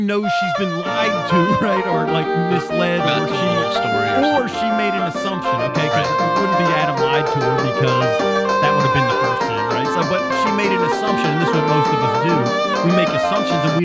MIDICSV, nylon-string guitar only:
0, 0, Header, 1, 2, 480
1, 0, Start_track
1, 0, Key_signature, -2, "major"
1, 0, Tempo, 610998
1, 670, Time_signature, 4, 2, 24, 8
1, 10835, End_track
2, 0, Start_track
2, 0, Title_t, "Nylon-string guitar"
2, 0, Program_c, 0, 24
2, 672, Note_on_c, 0, 46, 44
2, 675, Note_on_c, 0, 53, 45
2, 680, Note_on_c, 0, 62, 50
2, 681, Note_on_c, 0, 57, 37
2, 754, Note_off_c, 0, 53, 0
2, 755, Note_off_c, 0, 57, 0
2, 757, Note_off_c, 0, 62, 0
2, 797, Note_on_c, 0, 53, 48
2, 803, Note_on_c, 0, 57, 48
2, 807, Note_on_c, 0, 62, 48
2, 1117, Note_off_c, 0, 53, 0
2, 1118, Note_off_c, 0, 57, 0
2, 1121, Note_off_c, 0, 62, 0
2, 1129, Note_off_c, 0, 46, 0
2, 1153, Note_on_c, 0, 41, 43
2, 1154, Note_on_c, 0, 53, 47
2, 1158, Note_on_c, 0, 57, 44
2, 1160, Note_on_c, 0, 62, 52
2, 1378, Note_off_c, 0, 53, 0
2, 1380, Note_off_c, 0, 57, 0
2, 1382, Note_off_c, 0, 62, 0
2, 1502, Note_on_c, 0, 58, 54
2, 1503, Note_on_c, 0, 63, 49
2, 1506, Note_on_c, 0, 67, 50
2, 1610, Note_off_c, 0, 41, 0
2, 1629, Note_on_c, 0, 51, 43
2, 1710, Note_off_c, 0, 58, 0
2, 1710, Note_off_c, 0, 63, 0
2, 1712, Note_off_c, 0, 67, 0
2, 1758, Note_on_c, 0, 58, 45
2, 1763, Note_on_c, 0, 63, 56
2, 1767, Note_on_c, 0, 67, 54
2, 2078, Note_off_c, 0, 58, 0
2, 2081, Note_off_c, 0, 63, 0
2, 2083, Note_off_c, 0, 67, 0
2, 2088, Note_off_c, 0, 51, 0
2, 2116, Note_on_c, 0, 46, 48
2, 2116, Note_on_c, 0, 58, 51
2, 2118, Note_on_c, 0, 63, 51
2, 2122, Note_on_c, 0, 67, 53
2, 2340, Note_off_c, 0, 58, 0
2, 2342, Note_off_c, 0, 63, 0
2, 2343, Note_off_c, 0, 67, 0
2, 2462, Note_on_c, 0, 58, 52
2, 2466, Note_on_c, 0, 62, 55
2, 2470, Note_on_c, 0, 67, 49
2, 2573, Note_off_c, 0, 46, 0
2, 2598, Note_on_c, 0, 55, 48
2, 2671, Note_off_c, 0, 58, 0
2, 2672, Note_off_c, 0, 62, 0
2, 2675, Note_off_c, 0, 67, 0
2, 2724, Note_on_c, 0, 58, 53
2, 2727, Note_on_c, 0, 62, 46
2, 2731, Note_on_c, 0, 67, 51
2, 3042, Note_off_c, 0, 58, 0
2, 3043, Note_off_c, 0, 62, 0
2, 3046, Note_off_c, 0, 67, 0
2, 3054, Note_off_c, 0, 55, 0
2, 3079, Note_on_c, 0, 50, 47
2, 3079, Note_on_c, 0, 58, 41
2, 3083, Note_on_c, 0, 62, 47
2, 3085, Note_on_c, 0, 67, 53
2, 3303, Note_off_c, 0, 58, 0
2, 3304, Note_off_c, 0, 62, 0
2, 3306, Note_off_c, 0, 67, 0
2, 3424, Note_on_c, 0, 57, 45
2, 3429, Note_on_c, 0, 60, 53
2, 3432, Note_on_c, 0, 65, 61
2, 3534, Note_off_c, 0, 50, 0
2, 3562, Note_on_c, 0, 50, 43
2, 3632, Note_off_c, 0, 57, 0
2, 3635, Note_off_c, 0, 60, 0
2, 3635, Note_off_c, 0, 65, 0
2, 3689, Note_on_c, 0, 57, 51
2, 3693, Note_on_c, 0, 60, 56
2, 3695, Note_on_c, 0, 65, 53
2, 4005, Note_off_c, 0, 57, 0
2, 4007, Note_off_c, 0, 60, 0
2, 4008, Note_off_c, 0, 65, 0
2, 4016, Note_off_c, 0, 50, 0
2, 4038, Note_on_c, 0, 45, 47
2, 4040, Note_on_c, 0, 57, 50
2, 4043, Note_on_c, 0, 60, 53
2, 4045, Note_on_c, 0, 65, 51
2, 4360, Note_off_c, 0, 57, 0
2, 4361, Note_off_c, 0, 60, 0
2, 4363, Note_off_c, 0, 65, 0
2, 4383, Note_on_c, 0, 57, 47
2, 4386, Note_on_c, 0, 62, 47
2, 4390, Note_on_c, 0, 65, 50
2, 4494, Note_off_c, 0, 45, 0
2, 4527, Note_on_c, 0, 46, 45
2, 4592, Note_off_c, 0, 57, 0
2, 4594, Note_off_c, 0, 62, 0
2, 4595, Note_off_c, 0, 65, 0
2, 4864, Note_on_c, 0, 57, 58
2, 4868, Note_on_c, 0, 62, 49
2, 4872, Note_on_c, 0, 65, 65
2, 4978, Note_off_c, 0, 46, 0
2, 5000, Note_on_c, 0, 53, 47
2, 5073, Note_off_c, 0, 57, 0
2, 5074, Note_off_c, 0, 62, 0
2, 5077, Note_off_c, 0, 65, 0
2, 5127, Note_on_c, 0, 57, 52
2, 5131, Note_on_c, 0, 62, 53
2, 5135, Note_on_c, 0, 65, 58
2, 5444, Note_off_c, 0, 57, 0
2, 5446, Note_off_c, 0, 62, 0
2, 5448, Note_off_c, 0, 65, 0
2, 5455, Note_off_c, 0, 53, 0
2, 5481, Note_on_c, 0, 51, 50
2, 5485, Note_on_c, 0, 63, 46
2, 5486, Note_on_c, 0, 67, 43
2, 5491, Note_on_c, 0, 70, 53
2, 5801, Note_off_c, 0, 63, 0
2, 5803, Note_off_c, 0, 67, 0
2, 5805, Note_off_c, 0, 70, 0
2, 5828, Note_on_c, 0, 63, 52
2, 5831, Note_on_c, 0, 67, 54
2, 5836, Note_on_c, 0, 70, 55
2, 5935, Note_off_c, 0, 51, 0
2, 5956, Note_on_c, 0, 46, 52
2, 6034, Note_off_c, 0, 63, 0
2, 6036, Note_off_c, 0, 67, 0
2, 6037, Note_off_c, 0, 70, 0
2, 6087, Note_on_c, 0, 63, 53
2, 6091, Note_on_c, 0, 67, 51
2, 6094, Note_on_c, 0, 70, 52
2, 6403, Note_off_c, 0, 63, 0
2, 6405, Note_off_c, 0, 67, 0
2, 6407, Note_off_c, 0, 70, 0
2, 6412, Note_off_c, 0, 46, 0
2, 6439, Note_on_c, 0, 55, 49
2, 6441, Note_on_c, 0, 62, 47
2, 6445, Note_on_c, 0, 67, 49
2, 6446, Note_on_c, 0, 70, 60
2, 6760, Note_off_c, 0, 62, 0
2, 6761, Note_off_c, 0, 67, 0
2, 6763, Note_off_c, 0, 70, 0
2, 6784, Note_on_c, 0, 62, 57
2, 6787, Note_on_c, 0, 67, 50
2, 6789, Note_on_c, 0, 70, 57
2, 6894, Note_off_c, 0, 55, 0
2, 6920, Note_on_c, 0, 50, 49
2, 7112, Note_off_c, 0, 62, 0
2, 7112, Note_off_c, 0, 67, 0
2, 7114, Note_off_c, 0, 70, 0
2, 7152, Note_on_c, 0, 62, 59
2, 7157, Note_on_c, 0, 67, 63
2, 7161, Note_on_c, 0, 70, 61
2, 7355, Note_off_c, 0, 62, 0
2, 7358, Note_off_c, 0, 67, 0
2, 7359, Note_off_c, 0, 70, 0
2, 7373, Note_off_c, 0, 50, 0
2, 7400, Note_on_c, 0, 50, 50
2, 7400, Note_on_c, 0, 57, 49
2, 7402, Note_on_c, 0, 60, 48
2, 7407, Note_on_c, 0, 65, 51
2, 7538, Note_off_c, 0, 57, 0
2, 7540, Note_off_c, 0, 60, 0
2, 7542, Note_off_c, 0, 65, 0
2, 7630, Note_on_c, 0, 57, 55
2, 7633, Note_on_c, 0, 60, 44
2, 7637, Note_on_c, 0, 65, 56
2, 7853, Note_off_c, 0, 50, 0
2, 7857, Note_off_c, 0, 57, 0
2, 7859, Note_off_c, 0, 60, 0
2, 7860, Note_off_c, 0, 65, 0
2, 7877, Note_on_c, 0, 45, 53
2, 8000, Note_on_c, 0, 57, 48
2, 8005, Note_on_c, 0, 60, 47
2, 8007, Note_on_c, 0, 65, 52
2, 8319, Note_off_c, 0, 57, 0
2, 8320, Note_off_c, 0, 60, 0
2, 8322, Note_off_c, 0, 65, 0
2, 8331, Note_off_c, 0, 45, 0
2, 8356, Note_on_c, 0, 50, 47
2, 8358, Note_on_c, 0, 58, 45
2, 8361, Note_on_c, 0, 60, 46
2, 8364, Note_on_c, 0, 65, 53
2, 8676, Note_off_c, 0, 58, 0
2, 8679, Note_off_c, 0, 60, 0
2, 8679, Note_off_c, 0, 65, 0
2, 8699, Note_on_c, 0, 58, 57
2, 8702, Note_on_c, 0, 60, 58
2, 8707, Note_on_c, 0, 65, 64
2, 8810, Note_off_c, 0, 50, 0
2, 8839, Note_on_c, 0, 50, 47
2, 8907, Note_off_c, 0, 58, 0
2, 8909, Note_off_c, 0, 60, 0
2, 8910, Note_off_c, 0, 65, 0
2, 8959, Note_on_c, 0, 58, 56
2, 8964, Note_on_c, 0, 60, 65
2, 8968, Note_on_c, 0, 65, 66
2, 9277, Note_off_c, 0, 58, 0
2, 9279, Note_off_c, 0, 60, 0
2, 9281, Note_off_c, 0, 65, 0
2, 9291, Note_off_c, 0, 50, 0
2, 9310, Note_on_c, 0, 51, 52
2, 9314, Note_on_c, 0, 55, 51
2, 9318, Note_on_c, 0, 58, 47
2, 9320, Note_on_c, 0, 62, 50
2, 9633, Note_off_c, 0, 55, 0
2, 9634, Note_off_c, 0, 58, 0
2, 9637, Note_off_c, 0, 62, 0
2, 9659, Note_on_c, 0, 55, 54
2, 9665, Note_on_c, 0, 58, 57
2, 9668, Note_on_c, 0, 62, 69
2, 9766, Note_off_c, 0, 51, 0
2, 9793, Note_on_c, 0, 46, 50
2, 9866, Note_off_c, 0, 55, 0
2, 9869, Note_off_c, 0, 58, 0
2, 9871, Note_off_c, 0, 62, 0
2, 9920, Note_on_c, 0, 55, 45
2, 9923, Note_on_c, 0, 58, 46
2, 9928, Note_on_c, 0, 62, 49
2, 10236, Note_off_c, 0, 55, 0
2, 10238, Note_off_c, 0, 58, 0
2, 10239, Note_off_c, 0, 62, 0
2, 10247, Note_off_c, 0, 46, 0
2, 10274, Note_on_c, 0, 53, 50
2, 10277, Note_on_c, 0, 60, 44
2, 10279, Note_on_c, 0, 63, 44
2, 10284, Note_on_c, 0, 69, 49
2, 10473, Note_off_c, 0, 60, 0
2, 10476, Note_off_c, 0, 63, 0
2, 10478, Note_off_c, 0, 69, 0
2, 10509, Note_on_c, 0, 60, 50
2, 10510, Note_on_c, 0, 63, 47
2, 10517, Note_on_c, 0, 69, 46
2, 10727, Note_off_c, 0, 53, 0
2, 10733, Note_off_c, 0, 60, 0
2, 10735, Note_off_c, 0, 63, 0
2, 10736, Note_off_c, 0, 69, 0
2, 10753, Note_on_c, 0, 48, 52
2, 10835, Note_off_c, 0, 48, 0
2, 10835, End_track
0, 0, End_of_file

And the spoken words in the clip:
knows she's been lied to, right, or like misled, or, or she the whole story, or, or she made an assumption, okay, because right. it wouldn't be Adam lied to her because that would have been the first sin, right? So, but she made an assumption, and this is what most of us do. We make assumptions and we